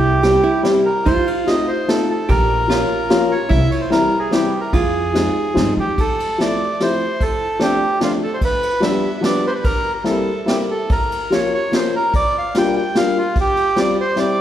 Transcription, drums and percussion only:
0.23 snare, ride
0.65 snare, ride
1.06 kick, ride
1.27 ride
1.47 snare, ride
1.89 snare, ride
2.29 kick, ride
2.70 snare, ride
3.10 snare, ride
3.50 kick, ride
3.72 ride
3.92 snare, ride
4.32 snare, ride
4.73 kick, ride
5.15 snare, ride
5.57 snare, ride
5.98 kick, ride
6.20 ride
6.40 snare, ride
6.80 snare, ride
7.21 kick, ride
7.60 snare, ride
8.01 snare, ride
8.41 kick, ride
8.63 ride
8.82 snare, ride
9.23 snare, ride
9.64 kick, ride
10.05 snare, ride
10.48 snare, ride
10.89 kick, ride
11.12 ride
11.32 snare, ride
11.73 snare, ride
12.14 kick, ride
12.55 snare, ride
12.95 snare, ride
13.36 kick, ride
13.57 ride
13.76 snare, ride
14.17 snare, ride

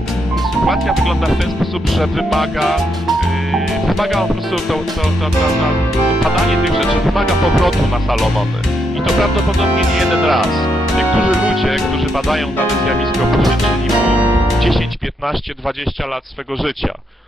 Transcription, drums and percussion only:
0.08 hi-hat pedal, ride
0.36 snare
0.52 ride
0.81 ride
0.96 hi-hat pedal, ride
1.25 ride
1.41 ride
1.87 hi-hat pedal, ride
2.32 ride
2.62 ride
2.77 hi-hat pedal
2.93 snare
3.08 snare
3.23 ride
3.67 hi-hat pedal, ride
3.97 ride
4.13 ride
4.58 hi-hat pedal, ride
4.87 snare, ride
5.04 ride
5.32 kick, crash
5.48 hi-hat pedal
5.77 kick
5.93 ride
6.22 ride
6.38 hi-hat pedal, ride
6.67 ride
6.83 ride
7.28 hi-hat pedal, ride
7.58 kick, ride
7.73 ride
8.18 hi-hat pedal, ride
8.64 ride
9.08 hi-hat pedal, ride
9.38 ride
9.54 ride
9.83 kick, crash
9.99 hi-hat pedal
10.43 ride
10.88 hi-hat pedal, ride
11.33 ride
11.78 hi-hat pedal, ride
12.08 ride
12.24 ride
12.69 hi-hat pedal, ride
13.14 ride
13.43 snare
13.59 hi-hat pedal, ride
13.89 snare, ride
14.35 kick
14.50 hi-hat pedal, ride

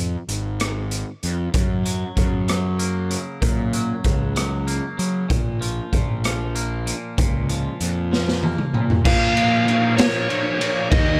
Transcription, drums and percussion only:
0.29 closed hi-hat
0.60 cross-stick, closed hi-hat
0.91 closed hi-hat
1.23 closed hi-hat
1.54 kick, closed hi-hat
1.86 closed hi-hat
2.17 kick, closed hi-hat
2.48 cross-stick, closed hi-hat
2.79 closed hi-hat
3.11 closed hi-hat
3.42 kick, closed hi-hat
3.73 closed hi-hat
4.04 kick, closed hi-hat
4.36 cross-stick, closed hi-hat
4.68 closed hi-hat
4.99 closed hi-hat
5.30 kick, closed hi-hat
5.62 closed hi-hat
5.93 kick, closed hi-hat
6.24 cross-stick, closed hi-hat
6.56 closed hi-hat
6.87 closed hi-hat
7.18 kick, closed hi-hat
7.49 closed hi-hat
7.81 closed hi-hat
8.13 snare
8.28 snare
8.43 high tom
8.58 mid tom
8.74 mid tom
8.90 floor tom
9.05 kick, crash
9.37 ride
9.68 ride
9.98 snare, ride
10.30 ride
10.61 ride
10.92 kick, ride

